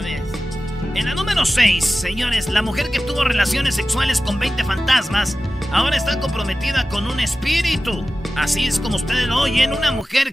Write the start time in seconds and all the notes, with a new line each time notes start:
Already playing: E1 E3 G3 A3 D4 F#4 A4 F#5
0.00 high conga, cabasa
0.17 kick, mid tom
0.34 cross-stick, cabasa
0.51 cabasa
0.68 cabasa
0.82 E3 G3 A3 D4 F#4, high conga
0.99 low conga, cabasa
1.17 cabasa
1.34 cabasa
1.49 E1, kick, mid tom
1.65 high conga, cabasa
1.83 cross-stick, cabasa
1.99 kick, cabasa
2.33 cabasa
2.46 B1 D3 A3 B3 C#4 F#4 A4 C#5 A5, kick, cabasa
2.64 high conga, cabasa
2.81 B4, kick
2.98 cross-stick, cabasa
3.15 cabasa
3.32 cabasa
3.45 D3 A3 B3 C#4 F#4, high conga
3.63 low conga, cabasa
3.79 A4, cabasa
3.97 mid tom, cabasa
4.13 B1
4.29 high conga, cabasa
4.44 F#4, cross-stick, cabasa
4.63 mid tom, cabasa
4.77 E4
4.96 cabasa
5.10 B1 D3 A3 B3 D4 F#4 C#5, kick, cabasa
5.28 high conga, cabasa
5.44 kick, mid tom
5.62 cross-stick, cabasa
5.77 E4, cabasa
5.96 cabasa
6.09 D3 A3 B3 C#4 F#4, high conga
6.26 low conga, cabasa
6.45 cabasa
6.61 cabasa
6.76 B1, kick, mid tom
6.93 high conga, cabasa
7.10 cross-stick, cabasa
7.26 kick, cabasa
7.60 cabasa
7.73 E1 E3 G3 A3 D4 F#4 A4 F#5 D6, kick, cabasa
7.92 high conga, cabasa
8.08 kick
8.25 cross-stick, cabasa
8.42 D4, cabasa
8.58 cabasa
8.72 E3 G3 A3 D4 F#4, high conga
8.90 low conga, cabasa
9.08 F#4, cabasa
9.24 mid tom, cabasa
9.40 E1 E4
9.56 high conga, cabasa
9.74 cross-stick, cabasa
9.90 mid tom, cabasa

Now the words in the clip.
vez. En la número 6, señores, la mujer que tuvo relaciones sexuales con 20 fantasmas ahora está comprometida con un espíritu. Así es como ustedes lo oyen, una mujer